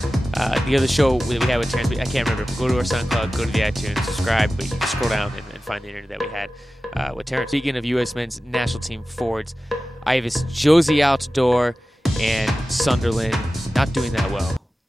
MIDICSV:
0, 0, Header, 1, 3, 480
1, 0, Start_track
1, 0, Tempo, 425532
1, 157, Time_signature, 4, 2, 24, 8
1, 16430, End_track
2, 0, Start_track
2, 0, Title_t, "Analog synth bass"
2, 0, Program_c, 0, 38
2, 37, Note_on_c, 0, 37, 99
2, 113, Note_off_c, 0, 37, 0
2, 277, Note_on_c, 0, 30, 87
2, 353, Note_off_c, 0, 30, 0
2, 396, Note_on_c, 0, 30, 104
2, 473, Note_off_c, 0, 30, 0
2, 516, Note_on_c, 0, 30, 96
2, 593, Note_off_c, 0, 30, 0
2, 756, Note_on_c, 0, 30, 92
2, 833, Note_off_c, 0, 30, 0
2, 876, Note_on_c, 0, 42, 102
2, 953, Note_off_c, 0, 42, 0
2, 996, Note_on_c, 0, 30, 93
2, 1073, Note_off_c, 0, 30, 0
2, 1236, Note_on_c, 0, 30, 91
2, 1313, Note_off_c, 0, 30, 0
2, 1356, Note_on_c, 0, 30, 106
2, 1433, Note_off_c, 0, 30, 0
2, 1476, Note_on_c, 0, 30, 93
2, 1553, Note_off_c, 0, 30, 0
2, 1716, Note_on_c, 0, 30, 86
2, 1793, Note_off_c, 0, 30, 0
2, 1836, Note_on_c, 0, 30, 108
2, 1913, Note_off_c, 0, 30, 0
2, 1956, Note_on_c, 0, 30, 95
2, 2033, Note_off_c, 0, 30, 0
2, 2196, Note_on_c, 0, 30, 89
2, 2273, Note_off_c, 0, 30, 0
2, 2316, Note_on_c, 0, 30, 106
2, 2393, Note_off_c, 0, 30, 0
2, 2436, Note_on_c, 0, 30, 97
2, 2513, Note_off_c, 0, 30, 0
2, 2676, Note_on_c, 0, 30, 91
2, 2753, Note_off_c, 0, 30, 0
2, 2796, Note_on_c, 0, 30, 102
2, 2873, Note_off_c, 0, 30, 0
2, 2916, Note_on_c, 0, 30, 92
2, 2993, Note_off_c, 0, 30, 0
2, 3156, Note_on_c, 0, 42, 96
2, 3233, Note_off_c, 0, 42, 0
2, 3276, Note_on_c, 0, 30, 101
2, 3353, Note_off_c, 0, 30, 0
2, 3396, Note_on_c, 0, 30, 95
2, 3473, Note_off_c, 0, 30, 0
2, 3636, Note_on_c, 0, 42, 84
2, 3713, Note_off_c, 0, 42, 0
2, 3756, Note_on_c, 0, 37, 109
2, 3833, Note_off_c, 0, 37, 0
2, 3876, Note_on_c, 0, 37, 96
2, 3953, Note_off_c, 0, 37, 0
2, 4116, Note_on_c, 0, 30, 87
2, 4193, Note_off_c, 0, 30, 0
2, 4236, Note_on_c, 0, 30, 105
2, 4313, Note_off_c, 0, 30, 0
2, 4356, Note_on_c, 0, 30, 96
2, 4433, Note_off_c, 0, 30, 0
2, 4596, Note_on_c, 0, 30, 92
2, 4673, Note_off_c, 0, 30, 0
2, 4716, Note_on_c, 0, 42, 107
2, 4793, Note_off_c, 0, 42, 0
2, 4836, Note_on_c, 0, 30, 94
2, 4913, Note_off_c, 0, 30, 0
2, 5076, Note_on_c, 0, 30, 90
2, 5153, Note_off_c, 0, 30, 0
2, 5196, Note_on_c, 0, 30, 101
2, 5273, Note_off_c, 0, 30, 0
2, 5316, Note_on_c, 0, 30, 92
2, 5393, Note_off_c, 0, 30, 0
2, 5556, Note_on_c, 0, 30, 83
2, 5633, Note_off_c, 0, 30, 0
2, 5677, Note_on_c, 0, 30, 108
2, 5753, Note_off_c, 0, 30, 0
2, 5796, Note_on_c, 0, 30, 97
2, 5873, Note_off_c, 0, 30, 0
2, 5916, Note_on_c, 0, 29, 83
2, 7813, Note_off_c, 0, 29, 0
2, 7837, Note_on_c, 0, 29, 82
2, 9733, Note_off_c, 0, 29, 0
2, 9757, Note_on_c, 0, 29, 82
2, 11653, Note_off_c, 0, 29, 0
2, 11676, Note_on_c, 0, 29, 88
2, 13116, Note_off_c, 0, 29, 0
2, 13716, Note_on_c, 0, 29, 84
2, 13793, Note_off_c, 0, 29, 0
2, 13837, Note_on_c, 0, 29, 100
2, 13913, Note_off_c, 0, 29, 0
2, 13956, Note_on_c, 0, 29, 93
2, 14033, Note_off_c, 0, 29, 0
2, 14196, Note_on_c, 0, 29, 91
2, 14273, Note_off_c, 0, 29, 0
2, 14316, Note_on_c, 0, 29, 102
2, 14393, Note_off_c, 0, 29, 0
2, 14436, Note_on_c, 0, 29, 91
2, 14513, Note_off_c, 0, 29, 0
2, 14676, Note_on_c, 0, 41, 91
2, 14753, Note_off_c, 0, 41, 0
2, 14796, Note_on_c, 0, 29, 102
2, 14873, Note_off_c, 0, 29, 0
2, 14916, Note_on_c, 0, 29, 90
2, 14993, Note_off_c, 0, 29, 0
2, 15156, Note_on_c, 0, 41, 84
2, 15233, Note_off_c, 0, 41, 0
2, 15276, Note_on_c, 0, 27, 103
2, 15353, Note_off_c, 0, 27, 0
2, 15397, Note_on_c, 0, 27, 94
2, 15473, Note_off_c, 0, 27, 0
2, 15637, Note_on_c, 0, 29, 89
2, 15713, Note_off_c, 0, 29, 0
2, 15756, Note_on_c, 0, 29, 107
2, 15833, Note_off_c, 0, 29, 0
2, 15876, Note_on_c, 0, 29, 93
2, 15953, Note_off_c, 0, 29, 0
2, 16117, Note_on_c, 0, 29, 89
2, 16193, Note_off_c, 0, 29, 0
2, 16237, Note_on_c, 0, 41, 103
2, 16313, Note_off_c, 0, 41, 0
2, 16357, Note_on_c, 0, 29, 90
2, 16430, Note_off_c, 0, 29, 0
2, 16430, End_track
3, 0, Start_track
3, 0, Title_t, "Drums"
3, 36, Note_on_c, 9, 37, 43
3, 36, Note_on_c, 9, 42, 38
3, 149, Note_off_c, 9, 37, 0
3, 149, Note_off_c, 9, 42, 0
3, 156, Note_on_c, 9, 36, 115
3, 156, Note_on_c, 9, 42, 93
3, 269, Note_off_c, 9, 36, 0
3, 269, Note_off_c, 9, 42, 0
3, 276, Note_on_c, 9, 42, 40
3, 389, Note_off_c, 9, 42, 0
3, 396, Note_on_c, 9, 46, 103
3, 396, Note_on_c, 9, 51, 84
3, 509, Note_off_c, 9, 46, 0
3, 509, Note_off_c, 9, 51, 0
3, 516, Note_on_c, 9, 42, 43
3, 629, Note_off_c, 9, 42, 0
3, 636, Note_on_c, 9, 36, 121
3, 636, Note_on_c, 9, 37, 85
3, 636, Note_on_c, 9, 39, 119
3, 636, Note_on_c, 9, 42, 94
3, 749, Note_off_c, 9, 36, 0
3, 749, Note_off_c, 9, 37, 0
3, 749, Note_off_c, 9, 39, 0
3, 749, Note_off_c, 9, 42, 0
3, 756, Note_on_c, 9, 42, 40
3, 869, Note_off_c, 9, 42, 0
3, 876, Note_on_c, 9, 46, 107
3, 876, Note_on_c, 9, 51, 84
3, 989, Note_off_c, 9, 46, 0
3, 989, Note_off_c, 9, 51, 0
3, 997, Note_on_c, 9, 42, 41
3, 1109, Note_off_c, 9, 42, 0
3, 1116, Note_on_c, 9, 36, 107
3, 1116, Note_on_c, 9, 42, 96
3, 1229, Note_off_c, 9, 36, 0
3, 1229, Note_off_c, 9, 42, 0
3, 1236, Note_on_c, 9, 42, 41
3, 1349, Note_off_c, 9, 42, 0
3, 1356, Note_on_c, 9, 37, 43
3, 1356, Note_on_c, 9, 46, 101
3, 1356, Note_on_c, 9, 51, 84
3, 1469, Note_off_c, 9, 37, 0
3, 1469, Note_off_c, 9, 46, 0
3, 1469, Note_off_c, 9, 51, 0
3, 1477, Note_on_c, 9, 42, 41
3, 1589, Note_off_c, 9, 42, 0
3, 1596, Note_on_c, 9, 36, 125
3, 1596, Note_on_c, 9, 39, 113
3, 1596, Note_on_c, 9, 42, 94
3, 1709, Note_off_c, 9, 36, 0
3, 1709, Note_off_c, 9, 39, 0
3, 1709, Note_off_c, 9, 42, 0
3, 1716, Note_on_c, 9, 42, 40
3, 1829, Note_off_c, 9, 42, 0
3, 1836, Note_on_c, 9, 46, 109
3, 1836, Note_on_c, 9, 51, 85
3, 1949, Note_off_c, 9, 46, 0
3, 1949, Note_off_c, 9, 51, 0
3, 1956, Note_on_c, 9, 37, 87
3, 1956, Note_on_c, 9, 42, 37
3, 2069, Note_off_c, 9, 37, 0
3, 2069, Note_off_c, 9, 42, 0
3, 2076, Note_on_c, 9, 36, 110
3, 2076, Note_on_c, 9, 42, 98
3, 2189, Note_off_c, 9, 36, 0
3, 2189, Note_off_c, 9, 42, 0
3, 2196, Note_on_c, 9, 42, 43
3, 2309, Note_off_c, 9, 42, 0
3, 2316, Note_on_c, 9, 46, 103
3, 2316, Note_on_c, 9, 51, 85
3, 2429, Note_off_c, 9, 46, 0
3, 2429, Note_off_c, 9, 51, 0
3, 2437, Note_on_c, 9, 42, 45
3, 2549, Note_off_c, 9, 42, 0
3, 2556, Note_on_c, 9, 36, 116
3, 2556, Note_on_c, 9, 39, 115
3, 2556, Note_on_c, 9, 42, 96
3, 2669, Note_off_c, 9, 36, 0
3, 2669, Note_off_c, 9, 39, 0
3, 2669, Note_off_c, 9, 42, 0
3, 2676, Note_on_c, 9, 37, 41
3, 2676, Note_on_c, 9, 42, 43
3, 2789, Note_off_c, 9, 37, 0
3, 2789, Note_off_c, 9, 42, 0
3, 2796, Note_on_c, 9, 46, 103
3, 2796, Note_on_c, 9, 51, 86
3, 2909, Note_off_c, 9, 46, 0
3, 2909, Note_off_c, 9, 51, 0
3, 2916, Note_on_c, 9, 42, 42
3, 3029, Note_off_c, 9, 42, 0
3, 3036, Note_on_c, 9, 36, 113
3, 3036, Note_on_c, 9, 42, 98
3, 3149, Note_off_c, 9, 36, 0
3, 3149, Note_off_c, 9, 42, 0
3, 3156, Note_on_c, 9, 46, 61
3, 3269, Note_off_c, 9, 46, 0
3, 3276, Note_on_c, 9, 37, 76
3, 3276, Note_on_c, 9, 46, 98
3, 3276, Note_on_c, 9, 51, 83
3, 3389, Note_off_c, 9, 37, 0
3, 3389, Note_off_c, 9, 46, 0
3, 3389, Note_off_c, 9, 51, 0
3, 3396, Note_on_c, 9, 42, 41
3, 3509, Note_off_c, 9, 42, 0
3, 3516, Note_on_c, 9, 36, 121
3, 3516, Note_on_c, 9, 39, 119
3, 3516, Note_on_c, 9, 42, 99
3, 3629, Note_off_c, 9, 36, 0
3, 3629, Note_off_c, 9, 39, 0
3, 3629, Note_off_c, 9, 42, 0
3, 3636, Note_on_c, 9, 42, 43
3, 3749, Note_off_c, 9, 42, 0
3, 3756, Note_on_c, 9, 46, 109
3, 3756, Note_on_c, 9, 51, 88
3, 3869, Note_off_c, 9, 46, 0
3, 3869, Note_off_c, 9, 51, 0
3, 3877, Note_on_c, 9, 42, 40
3, 3989, Note_off_c, 9, 42, 0
3, 3996, Note_on_c, 9, 36, 116
3, 3997, Note_on_c, 9, 37, 41
3, 3997, Note_on_c, 9, 42, 98
3, 4109, Note_off_c, 9, 36, 0
3, 4109, Note_off_c, 9, 37, 0
3, 4109, Note_off_c, 9, 42, 0
3, 4117, Note_on_c, 9, 42, 45
3, 4229, Note_off_c, 9, 42, 0
3, 4236, Note_on_c, 9, 46, 108
3, 4236, Note_on_c, 9, 51, 82
3, 4349, Note_off_c, 9, 46, 0
3, 4349, Note_off_c, 9, 51, 0
3, 4356, Note_on_c, 9, 42, 45
3, 4469, Note_off_c, 9, 42, 0
3, 4476, Note_on_c, 9, 36, 124
3, 4476, Note_on_c, 9, 39, 127
3, 4476, Note_on_c, 9, 42, 96
3, 4589, Note_off_c, 9, 36, 0
3, 4589, Note_off_c, 9, 39, 0
3, 4589, Note_off_c, 9, 42, 0
3, 4596, Note_on_c, 9, 37, 80
3, 4596, Note_on_c, 9, 42, 44
3, 4709, Note_off_c, 9, 37, 0
3, 4709, Note_off_c, 9, 42, 0
3, 4716, Note_on_c, 9, 46, 104
3, 4716, Note_on_c, 9, 51, 86
3, 4829, Note_off_c, 9, 46, 0
3, 4829, Note_off_c, 9, 51, 0
3, 4836, Note_on_c, 9, 42, 45
3, 4949, Note_off_c, 9, 42, 0
3, 4956, Note_on_c, 9, 36, 113
3, 4956, Note_on_c, 9, 42, 99
3, 5069, Note_off_c, 9, 36, 0
3, 5069, Note_off_c, 9, 42, 0
3, 5076, Note_on_c, 9, 42, 46
3, 5189, Note_off_c, 9, 42, 0
3, 5196, Note_on_c, 9, 46, 103
3, 5196, Note_on_c, 9, 51, 84
3, 5309, Note_off_c, 9, 46, 0
3, 5309, Note_off_c, 9, 51, 0
3, 5316, Note_on_c, 9, 37, 40
3, 5316, Note_on_c, 9, 42, 43
3, 5429, Note_off_c, 9, 37, 0
3, 5429, Note_off_c, 9, 42, 0
3, 5437, Note_on_c, 9, 39, 119
3, 5437, Note_on_c, 9, 46, 62
3, 5549, Note_off_c, 9, 39, 0
3, 5549, Note_off_c, 9, 46, 0
3, 5557, Note_on_c, 9, 42, 42
3, 5669, Note_off_c, 9, 42, 0
3, 5677, Note_on_c, 9, 46, 106
3, 5677, Note_on_c, 9, 51, 89
3, 5789, Note_off_c, 9, 46, 0
3, 5789, Note_off_c, 9, 51, 0
3, 6397, Note_on_c, 9, 37, 35
3, 6510, Note_off_c, 9, 37, 0
3, 6997, Note_on_c, 9, 37, 74
3, 7110, Note_off_c, 9, 37, 0
3, 7717, Note_on_c, 9, 37, 36
3, 7830, Note_off_c, 9, 37, 0
3, 8317, Note_on_c, 9, 37, 74
3, 8430, Note_off_c, 9, 37, 0
3, 9037, Note_on_c, 9, 37, 37
3, 9149, Note_off_c, 9, 37, 0
3, 9636, Note_on_c, 9, 37, 73
3, 9749, Note_off_c, 9, 37, 0
3, 10356, Note_on_c, 9, 37, 37
3, 10469, Note_off_c, 9, 37, 0
3, 10956, Note_on_c, 9, 37, 72
3, 11069, Note_off_c, 9, 37, 0
3, 11677, Note_on_c, 9, 37, 39
3, 11789, Note_off_c, 9, 37, 0
3, 12276, Note_on_c, 9, 37, 78
3, 12389, Note_off_c, 9, 37, 0
3, 12996, Note_on_c, 9, 37, 41
3, 13109, Note_off_c, 9, 37, 0
3, 13596, Note_on_c, 9, 36, 123
3, 13596, Note_on_c, 9, 42, 98
3, 13596, Note_on_c, 9, 49, 112
3, 13596, Note_on_c, 9, 51, 69
3, 13709, Note_off_c, 9, 36, 0
3, 13709, Note_off_c, 9, 42, 0
3, 13709, Note_off_c, 9, 49, 0
3, 13709, Note_off_c, 9, 51, 0
3, 13716, Note_on_c, 9, 37, 41
3, 13716, Note_on_c, 9, 42, 42
3, 13829, Note_off_c, 9, 37, 0
3, 13829, Note_off_c, 9, 42, 0
3, 13836, Note_on_c, 9, 46, 106
3, 13949, Note_off_c, 9, 46, 0
3, 13957, Note_on_c, 9, 42, 46
3, 14069, Note_off_c, 9, 42, 0
3, 14076, Note_on_c, 9, 36, 127
3, 14076, Note_on_c, 9, 39, 127
3, 14076, Note_on_c, 9, 42, 97
3, 14076, Note_on_c, 9, 51, 70
3, 14189, Note_off_c, 9, 36, 0
3, 14189, Note_off_c, 9, 39, 0
3, 14189, Note_off_c, 9, 42, 0
3, 14189, Note_off_c, 9, 51, 0
3, 14197, Note_on_c, 9, 42, 42
3, 14309, Note_off_c, 9, 42, 0
3, 14317, Note_on_c, 9, 46, 106
3, 14429, Note_off_c, 9, 46, 0
3, 14437, Note_on_c, 9, 37, 80
3, 14437, Note_on_c, 9, 42, 42
3, 14549, Note_off_c, 9, 37, 0
3, 14549, Note_off_c, 9, 42, 0
3, 14556, Note_on_c, 9, 36, 121
3, 14557, Note_on_c, 9, 42, 102
3, 14557, Note_on_c, 9, 51, 70
3, 14669, Note_off_c, 9, 36, 0
3, 14669, Note_off_c, 9, 42, 0
3, 14669, Note_off_c, 9, 51, 0
3, 14677, Note_on_c, 9, 42, 42
3, 14789, Note_off_c, 9, 42, 0
3, 14796, Note_on_c, 9, 46, 105
3, 14909, Note_off_c, 9, 46, 0
3, 14917, Note_on_c, 9, 42, 43
3, 15029, Note_off_c, 9, 42, 0
3, 15036, Note_on_c, 9, 36, 117
3, 15037, Note_on_c, 9, 37, 38
3, 15037, Note_on_c, 9, 39, 124
3, 15037, Note_on_c, 9, 42, 100
3, 15037, Note_on_c, 9, 51, 66
3, 15149, Note_off_c, 9, 36, 0
3, 15149, Note_off_c, 9, 37, 0
3, 15149, Note_off_c, 9, 39, 0
3, 15149, Note_off_c, 9, 42, 0
3, 15149, Note_off_c, 9, 51, 0
3, 15157, Note_on_c, 9, 42, 42
3, 15270, Note_off_c, 9, 42, 0
3, 15277, Note_on_c, 9, 46, 116
3, 15389, Note_off_c, 9, 46, 0
3, 15397, Note_on_c, 9, 42, 40
3, 15509, Note_off_c, 9, 42, 0
3, 15516, Note_on_c, 9, 36, 127
3, 15517, Note_on_c, 9, 42, 93
3, 15517, Note_on_c, 9, 51, 66
3, 15629, Note_off_c, 9, 36, 0
3, 15629, Note_off_c, 9, 42, 0
3, 15629, Note_off_c, 9, 51, 0
3, 15636, Note_on_c, 9, 42, 42
3, 15749, Note_off_c, 9, 42, 0
3, 15756, Note_on_c, 9, 37, 77
3, 15756, Note_on_c, 9, 46, 115
3, 15869, Note_off_c, 9, 37, 0
3, 15869, Note_off_c, 9, 46, 0
3, 15876, Note_on_c, 9, 42, 43
3, 15989, Note_off_c, 9, 42, 0
3, 15996, Note_on_c, 9, 36, 127
3, 15996, Note_on_c, 9, 39, 127
3, 15996, Note_on_c, 9, 42, 91
3, 15996, Note_on_c, 9, 51, 66
3, 16109, Note_off_c, 9, 36, 0
3, 16109, Note_off_c, 9, 39, 0
3, 16109, Note_off_c, 9, 42, 0
3, 16109, Note_off_c, 9, 51, 0
3, 16116, Note_on_c, 9, 42, 42
3, 16229, Note_off_c, 9, 42, 0
3, 16236, Note_on_c, 9, 46, 112
3, 16349, Note_off_c, 9, 46, 0
3, 16356, Note_on_c, 9, 37, 38
3, 16356, Note_on_c, 9, 42, 43
3, 16430, Note_off_c, 9, 37, 0
3, 16430, Note_off_c, 9, 42, 0
3, 16430, End_track
0, 0, End_of_file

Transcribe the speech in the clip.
uh, the other show that we had with Terrence, I can't remember, but go to our SoundCloud, go to the iTunes, subscribe, but you can scroll down and, and find the interview that we had uh, with Terrence. Speaking of U.S. men's national team forwards, Ives Jozy Altidore and Sunderland not doing that well.